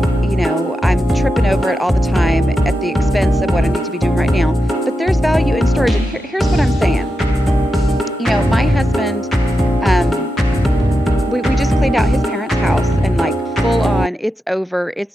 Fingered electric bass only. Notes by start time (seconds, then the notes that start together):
Already playing: A#1
0.83 A#1
1.36 A#1
1.89 A#1
2.16 C2
2.57 C2
2.95 C2
3.49 C2
4.01 A#1
5.08 A#1
5.61 A#1
6.41 C2
6.82 C2
7.20 C2
7.73 C2
8.27 A#1
9.32 A#1
9.86 A#1
10.38 A#1
10.65 C2
11.06 C2
11.45 C2
11.98 C2
12.51 A#1
13.57 A#1